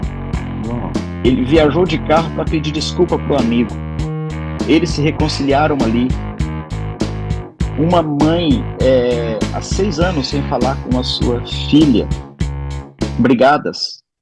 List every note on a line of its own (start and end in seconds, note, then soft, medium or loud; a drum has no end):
0.03 0.31 F#1 medium
0.03 kick medium
0.03 closed hi-hat medium
0.33 0.62 F1 medium
0.33 kick loud
0.33 closed hi-hat medium
0.64 0.92 F1 medium
0.64 closed hi-hat medium
0.94 1.23 F2 medium
0.94 snare loud
0.94 closed hi-hat medium
0.94 tambourine loud
1.25 1.53 F1 medium
1.25 kick medium
1.25 closed hi-hat medium
1.55 1.84 F1 loud
1.55 kick medium
1.55 closed hi-hat medium
1.86 2.14 F1 medium
1.86 closed hi-hat medium
2.16 2.45 D2 loud
2.16 snare loud
2.16 closed hi-hat medium
2.16 tambourine loud
2.47 2.75 D#2 medium
2.47 kick medium
2.47 closed hi-hat medium
2.77 3.06 D#2 medium
2.77 closed hi-hat medium
3.08 3.37 D#2 medium
3.08 closed hi-hat medium
3.38 3.67 D#2 medium
3.38 snare loud
3.38 closed hi-hat medium
3.38 tambourine loud
3.69 3.97 D#2 medium
3.69 closed hi-hat medium
3.99 4.27 D#3 medium
3.99 kick medium
3.99 closed hi-hat medium
4.30 4.58 D#2 medium
4.30 closed hi-hat medium
4.59 4.88 D#2 medium
4.59 snare loud
4.59 closed hi-hat medium
4.59 tambourine loud
4.90 5.18 G1 medium
4.90 kick medium
4.90 closed hi-hat medium
5.19 5.38 G#1 medium
5.19 kick loud
5.19 crash loud
5.50 5.69 G#1 medium
5.50 closed hi-hat medium
5.80 5.99 G#1 medium
5.80 snare loud
5.80 closed hi-hat medium
5.80 tambourine loud
6.10 6.29 G#1 medium
6.10 kick medium
6.10 snare soft
6.10 closed hi-hat medium
6.39 6.59 D#2 medium
6.39 kick medium
6.39 closed hi-hat medium
6.70 6.90 G#1 medium
6.70 closed hi-hat medium
7.00 7.38 G#1 loud
7.00 snare loud
7.00 closed hi-hat loud
7.00 tambourine loud
7.30 kick medium
7.30 closed hi-hat medium
7.60 7.98 G#1 medium
7.60 kick loud
7.60 closed hi-hat loud
7.90 closed hi-hat medium
8.20 8.40 G#1 medium
8.20 snare loud
8.20 closed hi-hat medium
8.20 tambourine loud
8.50 8.69 G#1 medium
8.50 kick medium
8.50 closed hi-hat medium
8.80 8.99 G#1 loud
8.80 kick medium
8.80 closed hi-hat loud
9.11 9.30 D#2 medium
9.11 closed hi-hat medium
9.41 9.60 G#1 medium
9.41 snare loud
9.41 closed hi-hat loud
9.41 tambourine loud
9.71 9.90 G#1 medium
9.71 kick medium
9.71 snare soft
9.71 closed hi-hat medium
10.01 10.20 C#2 medium
10.01 kick loud
10.01 crash loud
10.31 10.50 C#2 medium
10.31 closed hi-hat medium
10.61 10.80 C#2 loud
10.61 snare loud
10.61 closed hi-hat medium
10.61 tambourine loud
10.91 11.10 C#2 medium
10.91 kick medium
10.91 snare soft
10.91 closed hi-hat medium
11.21 11.40 G#1 loud
11.21 kick medium
11.21 closed hi-hat medium
11.51 11.70 C#2 medium
11.51 closed hi-hat medium
11.80 12.17 C#2 loud
11.80 snare loud
11.80 closed hi-hat medium
11.80 tambourine loud
12.11 kick medium
12.11 snare soft
12.11 closed hi-hat medium
12.40 12.77 C#2 medium
12.40 kick loud
12.40 closed hi-hat loud
12.71 closed hi-hat medium
13.01 13.19 C#2 loud
13.01 snare loud
13.01 closed hi-hat medium
13.01 tambourine loud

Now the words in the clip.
Uau. Ele viajou de carro para pedir desculpa para o amigo. Eles se reconciliaram ali. Uma mãe, é, há seis anos sem falar com a sua filha, brigadas,